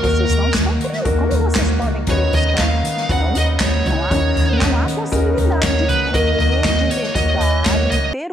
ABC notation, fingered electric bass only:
X:1
M:4/4
L:1/8
Q:1/4=118
K:Ebm
V:1 name="Fingered electric bass" clef=bass
E,, E,, E,, E, E,, E,, E,, D,, | ^D,, D,, D,, ^D, D,, D,, D,, ^C,, | ^D,, D,, D,, ^D, D,, D,, D,, ^C,, | E,, E,, E,, E, E,, E,, E,, D,, |]